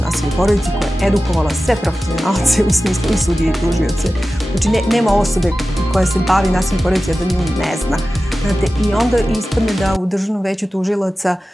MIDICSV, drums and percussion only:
0, 0, Header, 1, 2, 480
1, 0, Start_track
1, 0, Key_signature, -3, "major"
1, 0, Tempo, 340909
1, 679, Time_signature, 4, 2, 24, 8
1, 14032, End_track
2, 0, Start_track
2, 0, Title_t, "Drums"
2, 199, Note_on_c, 9, 38, 119
2, 199, Note_on_c, 9, 42, 94
2, 325, Note_off_c, 9, 38, 0
2, 325, Note_on_c, 9, 38, 55
2, 326, Note_on_c, 9, 37, 54
2, 340, Note_off_c, 9, 42, 0
2, 439, Note_off_c, 9, 38, 0
2, 439, Note_on_c, 9, 38, 51
2, 439, Note_on_c, 9, 42, 68
2, 440, Note_off_c, 9, 42, 0
2, 440, Note_on_c, 9, 42, 66
2, 467, Note_off_c, 9, 37, 0
2, 580, Note_off_c, 9, 38, 0
2, 581, Note_off_c, 9, 42, 0
2, 679, Note_on_c, 9, 42, 90
2, 680, Note_off_c, 9, 42, 0
2, 680, Note_on_c, 9, 36, 118
2, 680, Note_on_c, 9, 42, 92
2, 806, Note_on_c, 9, 38, 53
2, 820, Note_off_c, 9, 36, 0
2, 821, Note_off_c, 9, 42, 0
2, 919, Note_on_c, 9, 42, 69
2, 920, Note_off_c, 9, 42, 0
2, 920, Note_on_c, 9, 42, 70
2, 946, Note_off_c, 9, 38, 0
2, 1061, Note_off_c, 9, 42, 0
2, 1158, Note_on_c, 9, 38, 119
2, 1158, Note_on_c, 9, 42, 85
2, 1159, Note_off_c, 9, 38, 0
2, 1159, Note_off_c, 9, 42, 0
2, 1159, Note_on_c, 9, 38, 118
2, 1159, Note_on_c, 9, 42, 96
2, 1286, Note_on_c, 9, 37, 47
2, 1300, Note_off_c, 9, 38, 0
2, 1300, Note_off_c, 9, 42, 0
2, 1398, Note_on_c, 9, 42, 72
2, 1426, Note_off_c, 9, 37, 0
2, 1539, Note_off_c, 9, 42, 0
2, 1638, Note_on_c, 9, 42, 92
2, 1765, Note_on_c, 9, 38, 53
2, 1779, Note_off_c, 9, 42, 0
2, 1877, Note_off_c, 9, 38, 0
2, 1877, Note_on_c, 9, 38, 41
2, 1877, Note_on_c, 9, 42, 71
2, 1878, Note_off_c, 9, 42, 0
2, 1878, Note_on_c, 9, 42, 66
2, 1880, Note_on_c, 9, 36, 106
2, 2018, Note_off_c, 9, 38, 0
2, 2019, Note_off_c, 9, 42, 0
2, 2020, Note_off_c, 9, 36, 0
2, 2117, Note_on_c, 9, 38, 117
2, 2117, Note_on_c, 9, 42, 91
2, 2118, Note_off_c, 9, 38, 0
2, 2118, Note_off_c, 9, 42, 0
2, 2118, Note_on_c, 9, 38, 117
2, 2118, Note_on_c, 9, 42, 93
2, 2244, Note_off_c, 9, 42, 0
2, 2244, Note_on_c, 9, 42, 43
2, 2246, Note_on_c, 9, 36, 59
2, 2259, Note_off_c, 9, 38, 0
2, 2358, Note_on_c, 9, 46, 86
2, 2360, Note_off_c, 9, 42, 0
2, 2360, Note_on_c, 9, 42, 67
2, 2387, Note_off_c, 9, 36, 0
2, 2485, Note_off_c, 9, 42, 0
2, 2485, Note_on_c, 9, 42, 46
2, 2498, Note_off_c, 9, 46, 0
2, 2598, Note_off_c, 9, 42, 0
2, 2598, Note_on_c, 9, 42, 92
2, 2599, Note_off_c, 9, 42, 0
2, 2599, Note_on_c, 9, 36, 111
2, 2599, Note_on_c, 9, 42, 98
2, 2724, Note_on_c, 9, 38, 39
2, 2740, Note_off_c, 9, 36, 0
2, 2740, Note_off_c, 9, 42, 0
2, 2839, Note_on_c, 9, 36, 60
2, 2839, Note_on_c, 9, 42, 71
2, 2865, Note_off_c, 9, 38, 0
2, 2965, Note_off_c, 9, 42, 0
2, 2965, Note_on_c, 9, 42, 45
2, 2980, Note_off_c, 9, 36, 0
2, 3078, Note_off_c, 9, 42, 0
2, 3078, Note_on_c, 9, 38, 114
2, 3078, Note_on_c, 9, 42, 89
2, 3079, Note_off_c, 9, 38, 0
2, 3079, Note_off_c, 9, 42, 0
2, 3079, Note_on_c, 9, 38, 120
2, 3079, Note_on_c, 9, 42, 95
2, 3207, Note_on_c, 9, 37, 46
2, 3220, Note_off_c, 9, 38, 0
2, 3220, Note_off_c, 9, 42, 0
2, 3318, Note_on_c, 9, 42, 72
2, 3319, Note_off_c, 9, 42, 0
2, 3319, Note_on_c, 9, 42, 73
2, 3347, Note_off_c, 9, 37, 0
2, 3460, Note_off_c, 9, 42, 0
2, 3557, Note_on_c, 9, 42, 91
2, 3559, Note_off_c, 9, 42, 0
2, 3559, Note_on_c, 9, 42, 100
2, 3700, Note_off_c, 9, 42, 0
2, 3797, Note_on_c, 9, 42, 70
2, 3799, Note_off_c, 9, 42, 0
2, 3799, Note_on_c, 9, 36, 107
2, 3799, Note_on_c, 9, 42, 67
2, 3939, Note_off_c, 9, 36, 0
2, 3940, Note_off_c, 9, 42, 0
2, 4038, Note_on_c, 9, 38, 115
2, 4038, Note_on_c, 9, 42, 91
2, 4164, Note_on_c, 9, 37, 55
2, 4166, Note_off_c, 9, 38, 0
2, 4166, Note_on_c, 9, 38, 55
2, 4179, Note_off_c, 9, 42, 0
2, 4278, Note_on_c, 9, 42, 70
2, 4279, Note_off_c, 9, 38, 0
2, 4279, Note_off_c, 9, 42, 0
2, 4279, Note_on_c, 9, 38, 92
2, 4279, Note_on_c, 9, 42, 66
2, 4305, Note_off_c, 9, 37, 0
2, 4342, Note_off_c, 9, 38, 0
2, 4342, Note_off_c, 9, 42, 0
2, 4342, Note_on_c, 9, 38, 94
2, 4342, Note_on_c, 9, 42, 70
2, 4405, Note_off_c, 9, 38, 0
2, 4405, Note_off_c, 9, 42, 0
2, 4405, Note_on_c, 9, 38, 109
2, 4405, Note_on_c, 9, 42, 83
2, 4517, Note_off_c, 9, 42, 0
2, 4517, Note_on_c, 9, 42, 96
2, 4518, Note_on_c, 9, 36, 119
2, 4519, Note_off_c, 9, 42, 0
2, 4519, Note_on_c, 9, 42, 91
2, 4546, Note_off_c, 9, 38, 0
2, 4646, Note_on_c, 9, 38, 55
2, 4659, Note_off_c, 9, 36, 0
2, 4660, Note_off_c, 9, 42, 0
2, 4758, Note_on_c, 9, 42, 71
2, 4759, Note_off_c, 9, 42, 0
2, 4759, Note_on_c, 9, 42, 70
2, 4787, Note_off_c, 9, 38, 0
2, 4900, Note_off_c, 9, 42, 0
2, 4998, Note_on_c, 9, 38, 118
2, 4998, Note_on_c, 9, 42, 95
2, 5000, Note_off_c, 9, 38, 0
2, 5000, Note_off_c, 9, 42, 0
2, 5000, Note_on_c, 9, 38, 113
2, 5000, Note_on_c, 9, 42, 87
2, 5125, Note_on_c, 9, 37, 50
2, 5140, Note_off_c, 9, 38, 0
2, 5140, Note_off_c, 9, 42, 0
2, 5238, Note_on_c, 9, 42, 71
2, 5240, Note_off_c, 9, 42, 0
2, 5240, Note_on_c, 9, 42, 72
2, 5266, Note_off_c, 9, 37, 0
2, 5381, Note_off_c, 9, 42, 0
2, 5479, Note_on_c, 9, 42, 96
2, 5480, Note_off_c, 9, 42, 0
2, 5480, Note_on_c, 9, 42, 89
2, 5606, Note_on_c, 9, 38, 52
2, 5620, Note_off_c, 9, 42, 0
2, 5718, Note_on_c, 9, 42, 70
2, 5719, Note_on_c, 9, 36, 108
2, 5720, Note_off_c, 9, 42, 0
2, 5720, Note_on_c, 9, 42, 84
2, 5747, Note_off_c, 9, 38, 0
2, 5846, Note_on_c, 9, 37, 58
2, 5847, Note_on_c, 9, 38, 36
2, 5860, Note_off_c, 9, 36, 0
2, 5861, Note_off_c, 9, 42, 0
2, 5959, Note_off_c, 9, 38, 0
2, 5959, Note_on_c, 9, 38, 116
2, 5959, Note_on_c, 9, 42, 101
2, 5961, Note_off_c, 9, 42, 0
2, 5961, Note_on_c, 9, 42, 64
2, 5987, Note_off_c, 9, 37, 0
2, 6087, Note_on_c, 9, 36, 60
2, 6088, Note_off_c, 9, 42, 0
2, 6088, Note_on_c, 9, 42, 40
2, 6100, Note_off_c, 9, 38, 0
2, 6199, Note_off_c, 9, 42, 0
2, 6199, Note_on_c, 9, 42, 72
2, 6200, Note_off_c, 9, 42, 0
2, 6200, Note_on_c, 9, 38, 108
2, 6200, Note_on_c, 9, 42, 81
2, 6227, Note_off_c, 9, 36, 0
2, 6341, Note_off_c, 9, 38, 0
2, 6341, Note_off_c, 9, 42, 0
2, 6439, Note_on_c, 9, 42, 97
2, 6440, Note_off_c, 9, 42, 0
2, 6440, Note_on_c, 9, 36, 122
2, 6440, Note_on_c, 9, 42, 90
2, 6567, Note_on_c, 9, 38, 40
2, 6568, Note_on_c, 9, 63, 100
2, 6580, Note_off_c, 9, 42, 0
2, 6581, Note_off_c, 9, 36, 0
2, 6680, Note_on_c, 9, 36, 62
2, 6680, Note_on_c, 9, 42, 71
2, 6685, Note_on_c, 9, 62, 58
2, 6707, Note_off_c, 9, 38, 0
2, 6709, Note_off_c, 9, 63, 0
2, 6806, Note_off_c, 9, 42, 0
2, 6806, Note_on_c, 9, 42, 46
2, 6821, Note_off_c, 9, 36, 0
2, 6826, Note_off_c, 9, 62, 0
2, 6919, Note_off_c, 9, 42, 0
2, 6919, Note_on_c, 9, 38, 118
2, 6919, Note_on_c, 9, 42, 86
2, 6920, Note_off_c, 9, 38, 0
2, 6920, Note_off_c, 9, 42, 0
2, 6920, Note_on_c, 9, 38, 123
2, 6920, Note_on_c, 9, 42, 99
2, 6925, Note_on_c, 9, 63, 68
2, 7046, Note_on_c, 9, 37, 48
2, 7052, Note_on_c, 9, 62, 88
2, 7061, Note_off_c, 9, 38, 0
2, 7061, Note_off_c, 9, 42, 0
2, 7066, Note_off_c, 9, 63, 0
2, 7159, Note_on_c, 9, 42, 71
2, 7160, Note_off_c, 9, 42, 0
2, 7160, Note_on_c, 9, 42, 75
2, 7187, Note_off_c, 9, 37, 0
2, 7193, Note_off_c, 9, 62, 0
2, 7283, Note_on_c, 9, 63, 100
2, 7301, Note_off_c, 9, 42, 0
2, 7398, Note_on_c, 9, 42, 92
2, 7400, Note_off_c, 9, 42, 0
2, 7400, Note_on_c, 9, 42, 98
2, 7424, Note_off_c, 9, 63, 0
2, 7529, Note_on_c, 9, 62, 50
2, 7541, Note_off_c, 9, 42, 0
2, 7636, Note_on_c, 9, 63, 70
2, 7640, Note_on_c, 9, 36, 113
2, 7640, Note_on_c, 9, 42, 71
2, 7670, Note_off_c, 9, 62, 0
2, 7777, Note_off_c, 9, 63, 0
2, 7780, Note_off_c, 9, 36, 0
2, 7781, Note_off_c, 9, 42, 0
2, 7879, Note_on_c, 9, 38, 123
2, 7879, Note_on_c, 9, 42, 89
2, 7880, Note_off_c, 9, 38, 0
2, 7880, Note_off_c, 9, 42, 0
2, 7880, Note_on_c, 9, 38, 118
2, 7880, Note_on_c, 9, 42, 99
2, 7884, Note_on_c, 9, 62, 84
2, 8003, Note_on_c, 9, 63, 107
2, 8006, Note_off_c, 9, 38, 0
2, 8006, Note_on_c, 9, 37, 58
2, 8006, Note_on_c, 9, 38, 55
2, 8021, Note_off_c, 9, 42, 0
2, 8025, Note_off_c, 9, 62, 0
2, 8119, Note_on_c, 9, 42, 74
2, 8120, Note_off_c, 9, 38, 0
2, 8120, Note_off_c, 9, 42, 0
2, 8120, Note_on_c, 9, 38, 52
2, 8120, Note_on_c, 9, 42, 72
2, 8144, Note_off_c, 9, 63, 0
2, 8147, Note_off_c, 9, 37, 0
2, 8260, Note_off_c, 9, 38, 0
2, 8260, Note_off_c, 9, 42, 0
2, 8358, Note_on_c, 9, 42, 90
2, 8359, Note_on_c, 9, 36, 124
2, 8360, Note_off_c, 9, 42, 0
2, 8360, Note_on_c, 9, 42, 93
2, 8366, Note_on_c, 9, 62, 57
2, 8486, Note_on_c, 9, 38, 55
2, 8500, Note_off_c, 9, 36, 0
2, 8501, Note_off_c, 9, 42, 0
2, 8501, Note_on_c, 9, 63, 104
2, 8507, Note_off_c, 9, 62, 0
2, 8599, Note_on_c, 9, 42, 73
2, 8600, Note_off_c, 9, 42, 0
2, 8600, Note_on_c, 9, 42, 69
2, 8627, Note_off_c, 9, 38, 0
2, 8642, Note_off_c, 9, 63, 0
2, 8720, Note_on_c, 9, 62, 81
2, 8741, Note_off_c, 9, 42, 0
2, 8838, Note_on_c, 9, 38, 118
2, 8838, Note_on_c, 9, 42, 86
2, 8839, Note_off_c, 9, 38, 0
2, 8839, Note_off_c, 9, 42, 0
2, 8839, Note_on_c, 9, 38, 127
2, 8839, Note_on_c, 9, 42, 99
2, 8846, Note_on_c, 9, 63, 66
2, 8861, Note_off_c, 9, 62, 0
2, 8967, Note_on_c, 9, 37, 51
2, 8980, Note_off_c, 9, 38, 0
2, 8980, Note_off_c, 9, 42, 0
2, 8987, Note_off_c, 9, 63, 0
2, 9079, Note_on_c, 9, 42, 70
2, 9108, Note_off_c, 9, 37, 0
2, 9205, Note_on_c, 9, 63, 96
2, 9212, Note_on_c, 9, 62, 59
2, 9220, Note_off_c, 9, 42, 0
2, 9318, Note_on_c, 9, 42, 93
2, 9319, Note_off_c, 9, 42, 0
2, 9319, Note_on_c, 9, 42, 98
2, 9346, Note_off_c, 9, 63, 0
2, 9353, Note_off_c, 9, 62, 0
2, 9445, Note_on_c, 9, 38, 53
2, 9460, Note_off_c, 9, 42, 0
2, 9558, Note_off_c, 9, 38, 0
2, 9558, Note_on_c, 9, 38, 42
2, 9558, Note_on_c, 9, 42, 69
2, 9559, Note_off_c, 9, 42, 0
2, 9559, Note_on_c, 9, 42, 66
2, 9559, Note_on_c, 9, 62, 92
2, 9560, Note_on_c, 9, 36, 117
2, 9562, Note_on_c, 9, 63, 64
2, 9699, Note_off_c, 9, 38, 0
2, 9700, Note_off_c, 9, 36, 0
2, 9700, Note_off_c, 9, 42, 0
2, 9700, Note_off_c, 9, 62, 0
2, 9703, Note_off_c, 9, 63, 0
2, 9798, Note_on_c, 9, 38, 120
2, 9798, Note_on_c, 9, 42, 91
2, 9800, Note_off_c, 9, 38, 0
2, 9800, Note_off_c, 9, 42, 0
2, 9800, Note_on_c, 9, 38, 127
2, 9800, Note_on_c, 9, 42, 93
2, 9925, Note_off_c, 9, 42, 0
2, 9925, Note_on_c, 9, 42, 43
2, 9926, Note_on_c, 9, 36, 64
2, 9931, Note_on_c, 9, 63, 103
2, 9941, Note_off_c, 9, 38, 0
2, 10038, Note_off_c, 9, 42, 0
2, 10038, Note_on_c, 9, 42, 71
2, 10038, Note_on_c, 9, 46, 83
2, 10049, Note_on_c, 9, 62, 54
2, 10067, Note_off_c, 9, 36, 0
2, 10072, Note_off_c, 9, 63, 0
2, 10165, Note_off_c, 9, 42, 0
2, 10165, Note_on_c, 9, 42, 46
2, 10179, Note_off_c, 9, 46, 0
2, 10190, Note_off_c, 9, 62, 0
2, 10278, Note_off_c, 9, 42, 0
2, 10278, Note_on_c, 9, 42, 92
2, 10279, Note_off_c, 9, 42, 0
2, 10279, Note_on_c, 9, 36, 127
2, 10279, Note_on_c, 9, 42, 90
2, 10403, Note_on_c, 9, 62, 81
2, 10406, Note_on_c, 9, 38, 41
2, 10410, Note_on_c, 9, 63, 102
2, 10420, Note_off_c, 9, 36, 0
2, 10420, Note_off_c, 9, 42, 0
2, 10518, Note_on_c, 9, 42, 73
2, 10519, Note_off_c, 9, 42, 0
2, 10519, Note_on_c, 9, 36, 67
2, 10519, Note_on_c, 9, 42, 67
2, 10544, Note_off_c, 9, 62, 0
2, 10547, Note_off_c, 9, 38, 0
2, 10551, Note_off_c, 9, 63, 0
2, 10646, Note_off_c, 9, 42, 0
2, 10646, Note_on_c, 9, 42, 46
2, 10660, Note_off_c, 9, 36, 0
2, 10751, Note_on_c, 9, 63, 68
2, 10759, Note_off_c, 9, 42, 0
2, 10759, Note_on_c, 9, 38, 127
2, 10759, Note_on_c, 9, 42, 96
2, 10881, Note_on_c, 9, 62, 55
2, 10886, Note_on_c, 9, 37, 49
2, 10892, Note_off_c, 9, 63, 0
2, 10899, Note_off_c, 9, 38, 0
2, 10899, Note_off_c, 9, 42, 0
2, 10999, Note_on_c, 9, 42, 73
2, 11022, Note_off_c, 9, 62, 0
2, 11027, Note_off_c, 9, 37, 0
2, 11123, Note_on_c, 9, 63, 95
2, 11140, Note_off_c, 9, 42, 0
2, 11240, Note_on_c, 9, 42, 92
2, 11240, Note_on_c, 9, 62, 88
2, 11264, Note_off_c, 9, 63, 0
2, 11380, Note_off_c, 9, 42, 0
2, 11380, Note_off_c, 9, 62, 0
2, 11479, Note_on_c, 9, 42, 72
2, 11479, Note_on_c, 9, 63, 66
2, 11480, Note_off_c, 9, 42, 0
2, 11480, Note_on_c, 9, 36, 118
2, 11480, Note_on_c, 9, 42, 64
2, 11620, Note_off_c, 9, 42, 0
2, 11620, Note_off_c, 9, 63, 0
2, 11621, Note_off_c, 9, 36, 0
2, 11719, Note_on_c, 9, 38, 121
2, 11719, Note_on_c, 9, 42, 90
2, 11720, Note_off_c, 9, 38, 0
2, 11720, Note_off_c, 9, 42, 0
2, 11720, Note_on_c, 9, 38, 127
2, 11720, Note_on_c, 9, 42, 91
2, 11731, Note_on_c, 9, 62, 51
2, 11846, Note_off_c, 9, 38, 0
2, 11846, Note_on_c, 9, 38, 56
2, 11847, Note_on_c, 9, 37, 57
2, 11851, Note_on_c, 9, 63, 93
2, 11860, Note_off_c, 9, 42, 0
2, 11872, Note_off_c, 9, 62, 0
2, 11960, Note_off_c, 9, 38, 0
2, 11960, Note_on_c, 9, 38, 51
2, 11960, Note_on_c, 9, 42, 71
2, 11987, Note_off_c, 9, 37, 0
2, 11991, Note_off_c, 9, 63, 0
2, 12092, Note_on_c, 9, 62, 84
2, 12101, Note_off_c, 9, 38, 0
2, 12101, Note_off_c, 9, 42, 0
2, 12200, Note_on_c, 9, 36, 127
2, 12200, Note_on_c, 9, 42, 92
2, 12233, Note_off_c, 9, 62, 0
2, 12327, Note_on_c, 9, 63, 89
2, 12328, Note_on_c, 9, 38, 52
2, 12341, Note_off_c, 9, 36, 0
2, 12341, Note_off_c, 9, 42, 0
2, 12439, Note_on_c, 9, 42, 72
2, 12441, Note_off_c, 9, 42, 0
2, 12441, Note_on_c, 9, 42, 62
2, 12468, Note_off_c, 9, 38, 0
2, 12468, Note_off_c, 9, 63, 0
2, 12568, Note_on_c, 9, 62, 53
2, 12581, Note_off_c, 9, 42, 0
2, 12681, Note_on_c, 9, 38, 127
2, 12681, Note_on_c, 9, 42, 90
2, 12684, Note_on_c, 9, 63, 63
2, 12709, Note_off_c, 9, 62, 0
2, 12808, Note_on_c, 9, 37, 46
2, 12822, Note_off_c, 9, 38, 0
2, 12822, Note_off_c, 9, 42, 0
2, 12824, Note_off_c, 9, 63, 0
2, 12920, Note_on_c, 9, 42, 69
2, 12921, Note_off_c, 9, 42, 0
2, 12921, Note_on_c, 9, 42, 68
2, 12924, Note_on_c, 9, 62, 81
2, 12949, Note_off_c, 9, 37, 0
2, 13047, Note_on_c, 9, 63, 93
2, 13062, Note_off_c, 9, 42, 0
2, 13064, Note_off_c, 9, 62, 0
2, 13160, Note_on_c, 9, 42, 92
2, 13162, Note_off_c, 9, 42, 0
2, 13162, Note_on_c, 9, 42, 90
2, 13188, Note_off_c, 9, 63, 0
2, 13287, Note_on_c, 9, 38, 53
2, 13303, Note_off_c, 9, 42, 0
2, 13400, Note_off_c, 9, 38, 0
2, 13400, Note_on_c, 9, 38, 112
2, 13400, Note_on_c, 9, 42, 83
2, 13401, Note_off_c, 9, 42, 0
2, 13401, Note_on_c, 9, 36, 117
2, 13401, Note_on_c, 9, 42, 63
2, 13402, Note_on_c, 9, 63, 64
2, 13409, Note_on_c, 9, 62, 59
2, 13526, Note_off_c, 9, 38, 0
2, 13526, Note_on_c, 9, 38, 51
2, 13542, Note_off_c, 9, 36, 0
2, 13542, Note_off_c, 9, 42, 0
2, 13543, Note_off_c, 9, 63, 0
2, 13550, Note_off_c, 9, 62, 0
2, 13640, Note_off_c, 9, 38, 0
2, 13640, Note_on_c, 9, 38, 48
2, 13640, Note_on_c, 9, 42, 62
2, 13641, Note_off_c, 9, 38, 0
2, 13641, Note_off_c, 9, 42, 0
2, 13641, Note_on_c, 9, 38, 124
2, 13641, Note_on_c, 9, 42, 88
2, 13763, Note_on_c, 9, 62, 79
2, 13766, Note_on_c, 9, 63, 99
2, 13767, Note_off_c, 9, 38, 0
2, 13767, Note_off_c, 9, 42, 0
2, 13767, Note_on_c, 9, 38, 109
2, 13767, Note_on_c, 9, 42, 81
2, 13768, Note_on_c, 9, 36, 64
2, 13880, Note_off_c, 9, 38, 0
2, 13880, Note_off_c, 9, 42, 0
2, 13880, Note_on_c, 9, 38, 51
2, 13880, Note_on_c, 9, 42, 65
2, 13904, Note_off_c, 9, 62, 0
2, 13907, Note_off_c, 9, 63, 0
2, 13908, Note_off_c, 9, 36, 0
2, 14021, Note_off_c, 9, 38, 0
2, 14021, Note_off_c, 9, 42, 0
2, 14032, End_track
0, 0, End_of_file